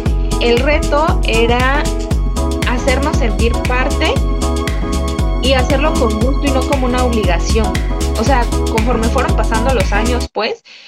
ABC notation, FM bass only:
X:1
M:4/4
L:1/16
Q:"Swing 16ths" 1/4=117
K:C#phr
V:1 name="FM bass" clef=bass
z2 F,,, z2 C,, F,,, z3 F,,, z3 F,,, z | z2 C,, z2 G,,, C,, z3 C,, z3 C,, z | z2 C,, z2 G,,, C,, z3 C,, z3 C,, z | z2 C,, z2 G,,, C,, z3 C,, z3 C,, z |
z2 C,, z2 G,,, C,, z3 G,,, z3 C,, z |]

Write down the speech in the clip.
el reto era hacernos sentir parte y hacerlo con gusto y no como una obligación. O sea, conforme fueron pasando los años, pues,